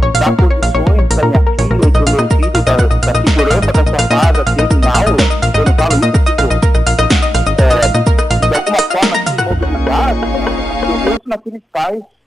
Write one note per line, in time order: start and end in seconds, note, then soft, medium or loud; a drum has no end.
0.03 0.10 A#1 medium
0.03 0.08 C#5 loud
0.15 0.22 A#1 medium
0.15 0.18 F5 loud
0.15 open hi-hat loud
0.26 0.34 A#2 medium
0.26 0.35 C#5 medium
0.39 0.44 A#4 loud
0.39 kick loud
0.51 0.56 C#5 medium
0.63 0.70 A#1 medium
0.63 0.66 F5 loud
0.63 open hi-hat loud
0.75 0.82 A#1 medium
0.75 0.78 C#5 loud
0.87 0.90 A#4 medium
0.87 kick loud
0.99 1.06 A#1 medium
0.99 1.04 C#5 medium
1.11 1.18 A#1 medium
1.11 1.14 A#4 medium
1.11 open hi-hat loud
1.23 1.30 A#2 medium
1.23 1.31 A#4 medium
1.35 1.40 A#4 medium
1.35 kick loud
1.47 1.52 A#4 medium
1.59 1.66 A#1 loud
1.59 1.64 C#5 medium
1.59 open hi-hat medium
1.71 1.78 A#1 medium
1.71 1.76 A#4 medium
1.83 1.86 A#4 medium
1.83 kick loud
1.83 shaker medium
1.95 2.02 A#1 medium
1.95 2.00 D#5 loud
1.95 cross-stick medium
1.95 shaker soft
2.07 2.14 A#1 medium
2.07 2.10 F5 loud
2.07 open hi-hat loud
2.07 shaker soft
2.19 2.26 A#2 medium
2.19 2.27 D#5 medium
2.19 cross-stick medium
2.19 shaker soft
2.31 2.36 A#4 loud
2.31 kick loud
2.31 shaker medium
2.43 2.48 D#5 medium
2.43 shaker soft
2.55 2.62 A#1 medium
2.55 2.58 F5 loud
2.55 cross-stick medium
2.55 open hi-hat medium
2.67 2.74 A#1 medium
2.67 2.70 D#5 loud
2.67 shaker soft
2.79 2.84 F#5 loud
2.79 kick loud
2.79 cross-stick medium
2.79 shaker medium
2.91 2.98 A#1 medium
2.91 2.96 D#5 medium
2.91 shaker soft
3.03 3.10 A#1 medium
3.03 3.08 F5 medium
3.03 open hi-hat loud
3.03 shaker soft
3.15 3.22 A#1 medium
3.15 3.23 D#5 loud
3.15 cross-stick medium
3.15 shaker soft
3.27 3.30 A#4 medium
3.27 kick loud
3.27 snare loud
3.27 shaker medium
3.39 3.44 D#5 loud
3.39 cross-stick medium
3.39 shaker soft
3.50 3.58 A#1 loud
3.50 3.54 F5 loud
3.50 open hi-hat medium
3.50 shaker soft
3.62 3.70 G#1 medium
3.62 3.71 D#5 medium
3.62 shaker soft
3.74 3.80 A#4 loud
3.74 kick loud
3.74 cross-stick medium
3.74 shaker medium
3.86 3.94 A#1 medium
3.86 3.92 D#5 medium
3.86 shaker soft
3.99 4.06 A#1 medium
3.99 4.02 F5 loud
3.99 cross-stick medium
3.99 open hi-hat loud
3.99 shaker soft
4.11 4.18 A#2 medium
4.11 4.14 D#5 loud
4.11 shaker soft
4.23 4.28 F#5 loud
4.23 kick loud
4.23 shaker medium
4.35 4.40 D#5 medium
4.35 cross-stick medium
4.35 shaker soft
4.47 4.54 A#1 loud
4.47 4.52 F5 medium
4.47 open hi-hat medium
4.59 4.66 A#1 medium
4.59 4.67 D#5 loud
4.59 cross-stick medium
4.59 shaker soft
4.71 4.74 A#4 medium
4.71 kick loud
4.71 shaker medium
4.83 4.90 A#1 medium
4.83 4.88 D#5 medium
4.83 shaker soft
4.94 5.02 A#1 loud
4.94 4.98 F5 loud
4.94 cross-stick medium
4.94 open hi-hat loud
4.94 shaker soft
5.07 5.14 A#1 medium
5.07 5.15 D#5 medium
5.07 shaker soft
5.18 5.24 A#4 loud
5.18 kick loud
5.18 cross-stick medium
5.18 snare loud
5.18 shaker medium
5.30 5.36 D#5 medium
5.30 shaker soft
5.42 5.50 A#1 medium
5.42 5.46 F5 loud
5.42 open hi-hat medium
5.42 shaker soft
5.54 5.62 G#1 medium
5.54 5.58 D#5 loud
5.54 cross-stick soft
5.54 shaker soft
5.66 5.72 F#5 loud
5.66 kick loud
5.66 shaker medium
5.78 5.86 A#1 medium
5.78 5.84 D#5 medium
5.78 cross-stick medium
5.78 shaker soft
5.90 5.98 A#1 medium
5.90 5.96 F5 medium
5.90 open hi-hat loud
5.90 shaker soft
6.02 6.10 A#2 medium
6.02 6.11 D#5 loud
6.02 shaker soft
6.14 6.18 A#4 medium
6.14 kick loud
6.14 cross-stick medium
6.14 shaker medium
6.26 6.32 D#5 loud
6.26 shaker soft
6.38 6.46 A#1 medium
6.38 6.42 F5 loud
6.38 cross-stick medium
6.38 open hi-hat medium
6.50 6.58 A#1 medium
6.50 6.59 D#5 medium
6.50 shaker soft
6.62 6.68 A#4 loud
6.62 kick loud
6.62 shaker medium
6.75 6.82 A#1 medium
6.75 6.80 D#5 medium
6.75 cross-stick soft
6.75 shaker soft
6.87 6.94 A#1 loud
6.87 6.90 F5 loud
6.87 open hi-hat loud
6.87 shaker soft
6.99 7.06 A#1 medium
6.99 7.02 D#5 loud
6.99 cross-stick medium
6.99 shaker soft
7.10 7.16 F#5 loud
7.10 kick loud
7.10 snare loud
7.10 shaker medium
7.22 7.28 D#5 medium
7.22 shaker soft
7.34 7.42 A#1 medium
7.34 7.40 F5 medium
7.34 cross-stick soft
7.34 open hi-hat medium
7.34 shaker soft
7.46 7.54 G#1 medium
7.46 7.55 D#5 loud
7.46 shaker soft
7.58 7.62 A#4 medium
7.58 kick loud
7.58 cross-stick medium
7.58 shaker medium
7.70 7.78 A#1 medium
7.70 7.76 D#5 loud
7.70 shaker soft
7.82 7.90 A#1 medium
7.82 7.86 F5 loud
7.82 open hi-hat loud
7.82 shaker soft
7.94 8.02 A#2 medium
7.94 8.03 D#5 medium
7.94 cross-stick soft
7.94 shaker soft
8.07 8.12 A#4 loud
8.07 kick loud
8.07 shaker medium
8.19 8.24 D#5 medium
8.19 cross-stick medium
8.19 shaker soft
8.30 8.38 A#1 medium
8.30 8.34 F5 loud
8.30 open hi-hat medium
8.30 shaker soft
8.42 8.50 A#1 medium
8.42 8.46 D#5 loud
8.42 shaker soft
8.55 8.60 F#5 loud
8.55 cross-stick soft
8.55 shaker medium
8.67 8.72 D#5 medium
8.67 shaker soft
8.78 8.87 D#5 loud
8.78 cross-stick medium
8.78 open hi-hat loud
8.78 shaker soft
8.90 8.96 F5 medium
8.90 shaker soft
9.02 9.08 A#4 medium
9.02 snare loud
9.02 high tom medium
9.02 shaker medium
9.14 9.23 A#5 loud
9.14 cross-stick medium
9.14 high tom medium
9.14 shaker soft
9.26 9.35 F5 medium
9.26 open hi-hat medium
9.26 mid tom medium
9.26 shaker soft
9.38 9.44 F#5 loud
9.38 cross-stick medium
9.38 mid tom medium
9.38 shaker soft
9.50 11.17 A#1 medium
9.50 11.17 A#3 medium
9.50 11.17 C#4 medium
9.50 11.17 D#4 medium
9.50 11.17 F4 medium
9.50 9.54 A#4 medium
9.50 sub drop medium
9.63 11.17 G#4 medium
9.63 9.68 C#5 loud
9.63 11.17 C#6 medium
9.63 cross-stick soft
9.75 9.78 F5 loud
9.87 9.95 C#5 medium
9.87 cross-stick medium
9.99 10.04 A#4 loud
10.10 10.16 C#5 medium
10.23 10.26 F5 loud
10.23 11.17 F5 medium
10.23 cross-stick soft
10.35 10.38 C#5 medium
10.46 10.52 A#5 medium
10.46 cross-stick medium
10.58 10.64 C#5 medium
10.71 10.76 F5 medium
10.83 10.91 C#5 loud
10.83 cross-stick medium
10.95 10.98 A#4 medium
11.07 11.12 C#5 loud
11.07 cross-stick medium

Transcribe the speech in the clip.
dar condições para minha filha e para o meu filho da, da, segurança da sua casa terem aulas. Quando eu falo isso, eu fico é, de alguma forma assim, mobilizado, né? Eu penso naqueles pais